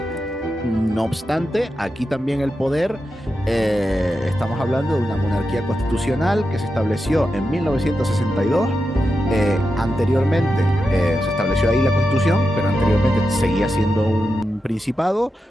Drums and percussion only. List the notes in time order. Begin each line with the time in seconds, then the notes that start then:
3.27 taiko
3.90 taiko
5.16 taiko
5.80 taiko
7.06 taiko
7.69 taiko
8.95 taiko
9.58 taiko
10.38 taiko mid
10.53 taiko high
10.69 taiko low
10.85 taiko
11.48 taiko
12.74 taiko
13.36 taiko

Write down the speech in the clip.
No obstante, aquí también el poder eh, estamos hablando de una monarquía constitucional que se estableció en 1962 eh, anteriormente eh, se estableció ahí la constitución, pero anteriormente seguía siendo un principado,